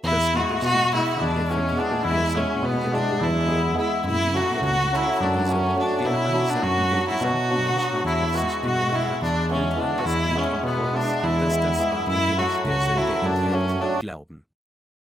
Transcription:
X:1
M:7/8
L:1/16
Q:1/4=105
K:Emix
V:1 name="Trumpet"
E2 F2 F2 E2 D2 C2 D2 | E2 C2 B,2 D2 E4 E2 | E2 F2 F2 E2 D2 C2 D2 | E3 D F3 E F6 |
E2 F2 F2 E2 D2 C2 D3/2 F/2 | E2 C2 B,2 D2 E6 | E2 F2 F2 E2 D2 C2 D2 |]
V:2 name="Violin"
E2 F2 F2 E2 D2 C2 D2 | E2 C2 B,2 D2 E4 E2 | E2 F2 F2 E2 D2 C2 D2 | E3 D F3 E F6 |
E2 F2 F2 E2 D2 C2 D3/2 F/2 | E2 C2 B,2 D2 E6 | E2 F2 F2 E2 D2 C2 D2 |]
V:3 name="Hammered dulcimer"
z2 [G,B,EG]2 z2 [G,B,EG]2 z2 [G,B,EG]2 [G,B,EG]2 | z2 [G,B,EG]2 z2 [G,B,EG]2 z2 [G,B,EG]2 [G,B,EG]2 | z2 [F,A,CF]2 z2 [F,A,CF]2 z2 [F,A,CF]2 [F,A,CF]2 | z2 [F,B,DF]2 z2 [F,B,DF]2 z2 [F,B,DF]2 [F,B,DF]2 |
z2 [E,G,B,E]2 z2 [E,G,B,E]2 z2 [E,G,B,E]2 [E,G,B,E]2 | z2 [E,G,B,E]2 z2 [E,G,B,E]2 z2 [E,G,B,E]2 [E,G,B,E]2 | z2 [F,A,CF]2 z2 [F,A,CF]2 z2 [F,A,CF]2 [F,A,CF]2 |]
V:4 name="Tine electric piano" clef=bass
E,,4 B,,4 E,,6 | E,,4 B,,4 E,,6 | F,,4 C,,4 F,,6 | B,,4 F,,4 B,,6 |
E,,4 B,,4 E,,6 | E,,4 B,,4 E,,6 | F,,4 C,,4 F,,6 |]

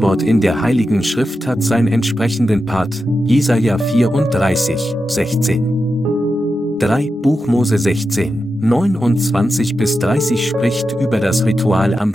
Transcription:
X:1
M:4/4
L:1/8
Q:"Swing 16ths" 1/4=80
K:Bdor
V:1 name="Tine electric piano"
F6 z2 | z2 d c B3 z | G3 z4 z | z2 G A c4 |]
V:2 name="Tine electric piano" clef=bass
[E,G,D] z3 [A,,G,C] z3 | [B,,G,D]3 z3 [B,,A,^D]2 | [E,G,D]3 z [A,,G,C]3 z | [B,,G,D]3 z3 [B,,A,^D] z |]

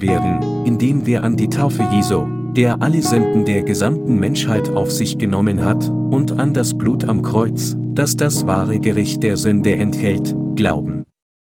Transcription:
X:1
M:4/4
L:1/16
Q:"Swing 16ths" 1/4=87
K:B
V:1 name="Nylon-string guitar"
F2 G3 z4 z F6 | z F G6 z2 B z4 z | z16 | z16 |]
V:2 name="Tine electric piano" clef=bass
[B,,D,F,A,D]4- [B,,D,F,A,D] z2 [B,,D,F,A,EF]4- [B,,D,F,A,EF] z4 | [C,E,G,B,D]4- [C,E,G,B,D] z2 [C,E,G,B,D]2 z [C,E,G,B,=D^D]4 z2 | [B,,D,F,A,D]4- [B,,D,F,A,D] z2 [B,,D,F,A,F]4- [B,,D,F,A,F] z4 | [C,E,G,B,D]4- [C,E,G,B,D] z2 [C,E,G,B,D]2 z [C,E,G,B,D]4 z2 |]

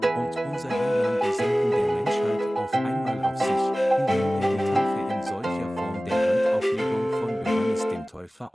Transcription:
X:1
M:4/4
L:1/16
Q:1/4=89
K:Ephr
V:1 name="Charango"
[E^GBe^g]2 [EBeg] [EBg] [EGBeg]2 [EBeg] [EBg] [EGBeg]2 [EBeg] [EBg] [EGBeg]2 [EBeg] [EBg] | [EGceg]2 [Eceg] [Ecg] [EGceg]2 [Eceg] [Ecg] [EGceg]2 [Eceg] [Ecg] [EGceg]2 [Eceg] [Ecg] | [Acf]2 [Acf] [cf] [Acf]2 [Acf] [cf] [Acf]2 [Acf] [cf] [Acf]2 [Acf] [cf] |]
V:2 name="Pan flute"
z4 B3 G ^G4 G3 z | z4 G2 c2 A2 G G3 z2 | z4 c3 G A4 A3 z |]
V:3 name="Nylon-string guitar"
E,,4 [^G,B,E]4 B,,4 [G,B,E]4 | C,4 [G,CE]4 G,,4 [G,CE]4 | F,,4 [A,CF]4 C,4 [A,CF]4 |]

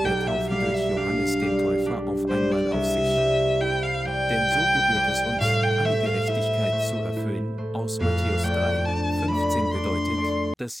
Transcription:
X:1
M:3/4
L:1/16
Q:1/4=68
K:C
V:1 name="Violin"
g e f e f4 z2 c d | e4 g f g6 | f g e f e4 z4 | f2 g2 a2 b2 c'4 |]
V:2 name="Harp"
[B,,,G,G]2 [G,G]2 [DG]2 [G,G]2 [DG]2 [G,G]2 | C,,2 [G,c]2 [Ec]2 [G,c]2 [Ec]2 [G,c]2 | A,,2 [A,c]2 [Ec]2 [A,c]2 [Ec]2 [A,c]2 | F,,2 [A,d]2 [Dd]2 [A,d]2 [Dd]2 [A,d]2 |]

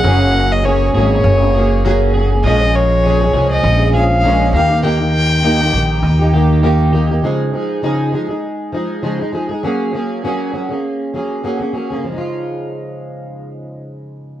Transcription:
X:1
M:4/4
L:1/16
Q:"Swing 16ths" 1/4=100
K:Db
V:1 name="Violin"
g3 e d2 d8 z2 | e2 d4- d e3 f4 f2 | =g12 z4 | z16 |
z16 | z16 |]
V:2 name="Clean electric guitar"
B,2 B,2 D2 A2 D2 A2 B,2 A2 | F,2 B,2 D2 A2 D2 A2 B,2 B,2 | B,2 B,2 E2 =G2 E2 G2 B,2 G2 | z16 |
z16 | z16 |]
V:3 name="Steel-string acoustic guitar"
[G,B,DA]4 [G,B,DA]2 [G,B,DA]3 [B,DA] [G,B,DA]2 [G,B,DA]2 [G,B,DA] [B,DA] | [B,,F,A,DA] [A,DA]3 [B,,F,A,DA] [A,DA] [F,A,DA]3 [A,DA] [F,A,DA]2 [B,,F,A,DA]2 [E,B,E=G] [B,EG] | [E,B,E=G] [B,EG]3 [E,B,EG] [B,EG] [E,B,EG]3 [B,EG] [E,B,EG]2 [E,B,EG]2 [E,B,EG] [B,EG] | [D,F,A,EA]2 [F,A,EA]2 [D,F,A,EA]2 [F,A,EA] [A,EA]3 [F,A,EA]2 [D,F,A,EA] [A,EA] [F,A,EA] [A,EA] |
[G,B,DA]2 [G,B,DA]2 [G,B,DA]2 [G,B,DA] [B,DA]3 [G,B,DA]2 [G,B,DA] [B,DA] [G,B,DA] [B,DA] | [D,F,A,EF]16 |]
V:4 name="Upright bass" clef=bass
G,,,6 A,,,2 G,,,8 | B,,,6 C,,2 B,,,6 E,,2- | E,,6 B,,,2 E,,8 | z16 |
z16 | z16 |]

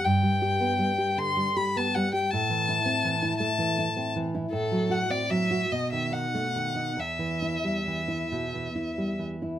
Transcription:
X:1
M:6/8
L:1/16
Q:3/8=52
K:Em
V:1 name="Violin"
g6 c'2 b a f g | a6 a4 z2 | A2 f d e2 ^d e f4 | e8- e2 z2 |]
V:2 name="Nylon-string guitar" clef=bass
G,, G, G B, G, G D, G, G B, G, G | A,, E, E C E, E A, E, E C E, E | A,, F, F C F, F B,, ^D, ^D A, D, D | E,, E, E G, E, E B,, E, E G, E, E |]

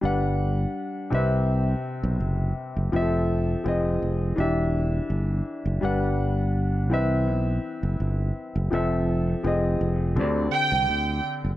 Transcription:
X:1
M:4/4
L:1/16
Q:"Swing 16ths" 1/4=83
K:G
V:1 name="Violin section"
z16 | z16 | z16 | z8 z2 g4 z2 |]
V:2 name="Grand piano"
[G,DBf]6 [C,CBe]6- [C,CBe] z3 | [=F,CGAe]4 [F,C_A_e]4 [=E,DG=e]6- [E,DGe] z | [G,DBf]6 [E,CBe]6- [E,CBe] z3 | [=F,CAe]4 [F,C_A_e]4 [D,CGd]6- [D,CGd] z |]
V:3 name="Fingered electric bass" clef=bass
G,,,4 z2 C,,4 z B,,, F,,,2 z F,,, | =F,,,4 F,,,2 F,,,2 E,,,4 G,,,2 z ^F,,, | G,,,6 C,,2 B,,,2 z F,,, G,,,2 z F,,, | =F,,,4 F,,,2 F,,,2 D,,2 z C,, D,,2 z ^F,,, |]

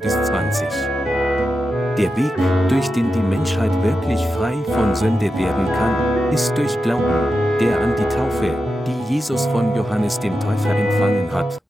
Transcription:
X:1
M:7/8
L:1/16
Q:1/4=91
K:C#m
V:1 name="Clarinet"
c3 =d c2 B2 z2 G3 A | F8 z6 | z6 E3 F G4 | G12 z2 |
z8 B4 z2 |]
V:2 name="Nylon-string guitar"
B,2 G2 C2 G2 B,4 G2 | C2 G2 C2 G2 C4 A2 | B,2 G2 C2 G2 B,4 G2 | B,2 G2 C2 G2 B,4 G2 |
B,4 G2 C2 G2 B,2 B2 |]
V:3 name="Harmonium"
[B,E]12- [B,E]2 | [A,E]12- [A,E]2 | [B,E]12- [B,E]2- | [B,E]12- [B,E]2 |
[B,E]12- [B,E]2 |]
V:4 name="Harmonium" clef=bass
C,12- C,2 | A,,12- A,,2 | C,12- C,2 | C,12- C,2 |
C,12- C,2 |]
V:5 name="Bass clarinet" clef=bass
C,,2 G,, z C,,2 C,,4 B,,2 z2 | F,,2 C, z F,,2 F,,4 E,,2 z2 | C,,2 G,, z C,,2 C,,4 B,,2 z2 | C,,2 G,, z C,,2 C,,4 B,,2 z2 |
C,3 B,,3 G,,3 G,,2 z C, z |]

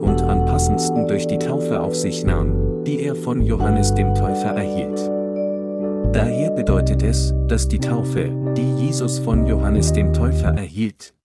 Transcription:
X:1
M:4/4
L:1/16
Q:"Swing 16ths" 1/4=68
K:Em
V:1 name="Vibraphone"
f4 d4 B2 A4 z2 | f4 d4 d4 _e3 z | z16 |]
V:2 name="Tine electric piano"
[E,B,DFGA]2 z [E,B,DFGA]2 z [E,B,DFGA]3 z [E,B,DFGB]4 z2 | [G,DFAB]2 z [G,DFAd]2 z [G,DFAd]3 z [G,DFAd]3 z [C,C_EGd]2- | [C,C_EGd]2 z [C,CEGd]2 z [C,CEGd]3 z [C,CEG_e]2 [_E,_D=FG=de]3 z |]
V:3 name="Fingered electric bass" clef=bass
E,,,3 z6 z F,,,2 z3 _A,,, | G,,,3 z8 A,,, z2 C,,2- | C,,3 z6 z C,,2 _E,,3 E,, |]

